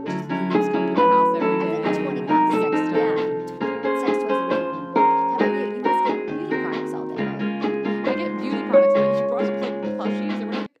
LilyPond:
<<
  \new Staff \with { instrumentName = "Nylon-string guitar" } { \time 4/4 \key des \major \tempo 4 = 135 r4 aes'4 ces''4 a'4 | aes'4 bes'8 a'2 r8 | r4 aes'4 c''4 bes'4 | aes'4 bes'8 aes'2 r8 |
r4 aes'4 c''4. des''8~ | des''2. r4 | }
  \new Staff \with { instrumentName = "Nylon-string guitar" } { \time 4/4 \key des \major << { <fis cis' e'>8 <fis cis' e'>4 <fis cis' e'>4. <fis cis' e'>8 r8 | <ges bes ees'>4 <ges bes ees'>8 r8 <c' ees' a'>8 <c' ees' a'>4. | <des' aes' c''>8 <des' aes' c''>4 <des' aes' c''>4. <des' aes' c''>4 | <c' ges' bes'>8 r8 <c' ges' bes'>4 r8 <c' ges' bes'>4. |
<aes bes f'>8 <aes bes f'>4 <aes bes f'>4. <aes bes f'>8 r8 | <aes bes f'>8 r8 <aes bes f'>4 r8 <aes bes f'>4. | } \\ { d2 a,2 | c2 f2 | bes2 f2 | aes2 ees2 |
des2 aes,2 | des2 aes,2 | } >> }
  \new Staff \with { instrumentName = "Upright bass" } { \clef bass \time 4/4 \key des \major d,8 r4. a,,8 a,,4. | c,8 r4. f,8 c,4. | bes,,8 r4. f,8 f,4. | aes,,8 r4. ees,8 ees,4. |
des,8 r4. aes,,8 aes,,4. | des,8 r4. aes,,8 aes,,4. | }
  \new DrumStaff \with { instrumentName = "Drums" } \drummode { \time 4/4 <hh bd>8 hh8 <hh ss>8 hh8 <hh bd ss>8 hh8 hh8 hh8 | <hh bd ss>8 hh8 hh8 <hh ss>8 <hh bd>8 hh8 <hh ss>8 hh8 | <hh bd>8 hh8 <hh ss>8 hh8 <hh bd ss>8 hh8 hh8 hh8 | <hh bd ss>8 hh8 hh8 <hh ss>8 <hh bd>8 hh8 <hh ss>8 hh8 |
<hh bd>8 hh8 <hh ss>8 hh8 <hh bd ss>8 hh8 hh8 hh8 | <hh bd ss>8 hh8 hh8 <hh ss>8 <hh bd>8 hh8 <hh ss>8 sn8 | }
>>